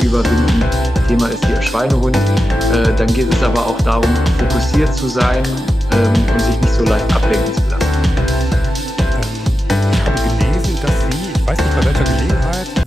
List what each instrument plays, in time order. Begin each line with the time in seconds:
Already playing: ambient pad C4 A5
0.01 kick, closed hi-hat, crash, tambourine
0.12 ambient pad C5, closed hi-hat, tambourine
0.25 fm bass D2, grand piano D3 C4 D4 F#4 A4 C5, finger snap, open hi-hat, tambourine
0.38 closed hi-hat, tambourine
0.48 kick, snare, closed hi-hat, tambourine
0.61 fm bass C2, grand piano C3 C4 E4 G4 B4 C5, finger snap, closed hi-hat
0.72 ambient pad E4, open hi-hat, tambourine
0.84 closed hi-hat, tambourine
0.96 fm bass C2, grand piano C3 C4 E4 G4 B4 C5, kick, closed hi-hat, tambourine
1.08 closed hi-hat, tambourine
1.15 ambient pad G5
1.19 open hi-hat, tambourine
1.32 closed hi-hat, tambourine
1.42 fm bass C2, grand piano C4 E4 G4 B4 C5, kick, snare, closed hi-hat, tambourine
1.55 closed hi-hat, tambourine
1.67 finger snap, open hi-hat, tambourine
1.79 ambient pad B4, closed hi-hat, tambourine
1.90 kick, closed hi-hat, tambourine
2.03 closed hi-hat, tambourine
2.10 ambient pad A5
2.14 fm bass G2, grand piano G3 D4 E4 G4 A4 B4, finger snap, open hi-hat, tambourine
2.27 closed hi-hat, tambourine
2.37 kick, snare, closed hi-hat, tambourine
2.50 fm bass A1, grand piano A2 C4 E4 G4 A4 C5, finger snap, closed hi-hat, tambourine
2.61 ambient pad C4, open hi-hat, tambourine
2.73 closed hi-hat, tambourine
2.85 fm bass A1, grand piano A2 C4 E4 G4 A4 B4, kick, closed hi-hat, tambourine
2.97 closed hi-hat, tambourine
3.08 kick, open hi-hat, tambourine
3.21 closed hi-hat, tambourine
3.31 fm bass A1, grand piano A2 C4 E4 G4 A4 B4, kick, snare, closed hi-hat, tambourine
3.44 closed hi-hat, tambourine
3.56 finger snap, open hi-hat, tambourine
3.68 closed hi-hat, tambourine
3.79 kick, closed hi-hat, tambourine
3.92 closed hi-hat, tambourine
4.03 fm bass D2, grand piano D3 C4 D4 F#4 A4 C5, finger snap, open hi-hat, tambourine
4.16 closed hi-hat, tambourine
4.26 kick, snare, closed hi-hat, tambourine
4.38 fm bass C2, grand piano C3 C4 E4 G4 B4 C5, finger snap, closed hi-hat, tambourine
4.50 ambient pad E4, open hi-hat, tambourine
4.63 ambient pad G5, closed hi-hat, tambourine
4.74 fm bass C2, grand piano C3 C4 E4 G4 B4 C5, kick, closed hi-hat, tambourine
4.86 closed hi-hat, tambourine
4.97 open hi-hat, tambourine
5.09 closed hi-hat, tambourine
5.20 fm bass C2, grand piano C4 E4 G4 B4 C5, kick, snare, closed hi-hat, tambourine
5.34 closed hi-hat, tambourine
5.44 finger snap, open hi-hat, tambourine
5.57 closed hi-hat, tambourine
5.64 ambient pad B4
5.68 kick, closed hi-hat, tambourine
5.81 closed hi-hat, tambourine
5.87 ambient pad A5
5.92 fm bass G2, grand piano G3 D4 E4 G4 A4 B4, finger snap, open hi-hat, tambourine
6.05 closed hi-hat, tambourine
6.15 kick, snare, closed hi-hat, tambourine
6.28 fm bass A1, grand piano A2 C4 E4 G4 A4 C5, finger snap, closed hi-hat, tambourine
6.39 ambient pad C4, open hi-hat, tambourine
6.52 closed hi-hat, tambourine
6.63 fm bass A1, grand piano A2 C4 E4 G4 A4 B4, kick, closed hi-hat, tambourine
6.75 closed hi-hat, tambourine
6.86 fm bass A1, grand piano A2 C4 E4 G4 A4 B4, kick, open hi-hat, tambourine
6.99 closed hi-hat, tambourine
7.09 kick, snare, closed hi-hat, tambourine
7.23 fm bass A1, grand piano A2 C4 E4 G4 A4 B4, closed hi-hat, tambourine
7.33 finger snap, open hi-hat, tambourine
7.46 closed hi-hat, tambourine
7.57 kick, closed hi-hat, tambourine
7.70 closed hi-hat, tambourine
7.81 fm bass D2, grand piano D3 C4 D4 F#4 A4 C5, finger snap, open hi-hat, ride, tambourine
7.94 closed hi-hat, tambourine
8.04 kick, snare, closed hi-hat, tambourine
8.17 fm bass C2, grand piano C3 C4 E4 G4 B4 C5, finger snap, closed hi-hat, tambourine
8.28 ambient pad E4, open hi-hat, ride, tambourine
8.40 closed hi-hat, tambourine
8.52 fm bass C2, grand piano C3 C4 E4 G4 B4 C5, kick, closed hi-hat, tambourine
8.64 closed hi-hat, tambourine
8.71 ambient pad G5
8.75 open hi-hat, ride, tambourine
8.88 closed hi-hat, tambourine
8.98 fm bass C2, grand piano C4 E4 G4 B4 C5, kick, snare, closed hi-hat, tambourine
9.12 closed hi-hat, tambourine
9.23 finger snap, open hi-hat, ride, tambourine
9.35 closed hi-hat, tambourine
9.46 kick, closed hi-hat, tambourine
9.59 closed hi-hat, tambourine
9.64 ambient pad B4 A5
9.70 fm bass G2, grand piano G3 D4 E4 G4 A4 B4, finger snap, open hi-hat, ride, tambourine
9.82 closed hi-hat, tambourine
9.93 kick, snare, closed hi-hat, tambourine
10.06 fm bass A1, grand piano A2 C4 E4 G4 A4 C5, finger snap, closed hi-hat, tambourine
10.17 ambient pad C4, open hi-hat, ride, tambourine
10.30 closed hi-hat, tambourine
10.41 fm bass A1, grand piano A2 C4 E4 G4 A4 B4, kick, closed hi-hat, tambourine
10.53 closed hi-hat, tambourine
10.64 kick, open hi-hat, ride, tambourine
10.77 closed hi-hat, tambourine
10.87 fm bass A1, grand piano A2 C4 E4 G4 A4 B4, kick, snare, closed hi-hat, tambourine
11.00 closed hi-hat, tambourine
11.11 finger snap, open hi-hat, ride, tambourine
11.24 closed hi-hat, tambourine
11.35 kick, closed hi-hat, tambourine
11.48 closed hi-hat, tambourine
11.59 fm bass D2, grand piano D3 C4 D4 F#4 A4 C5, finger snap, open hi-hat, ride, tambourine
11.71 closed hi-hat, tambourine
11.82 kick, snare, closed hi-hat, tambourine
11.95 fm bass C2, grand piano C3 C4 E4 G4 B4 C5, finger snap, closed hi-hat, tambourine
12.06 ambient pad E4, open hi-hat, ride, tambourine
12.18 closed hi-hat, tambourine
12.29 fm bass C2, grand piano C3 C4 E4 G4 B4 C5, kick, closed hi-hat, tambourine
12.42 ambient pad G5, closed hi-hat, tambourine
12.53 open hi-hat, ride, tambourine
12.65 closed hi-hat, tambourine
12.76 fm bass C2, grand piano C4 E4 G4 B4 C5, kick, snare, closed hi-hat, tambourine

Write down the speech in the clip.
überwinden. Thema ist hier Schweinehund. Äh, dann geht es aber auch darum, fokussiert zu sein ähm, und sich nicht so leicht ablenken zu lassen. Ähm, ich habe gelesen, dass Sie, ich weiß nicht bei welcher Gelegenheit,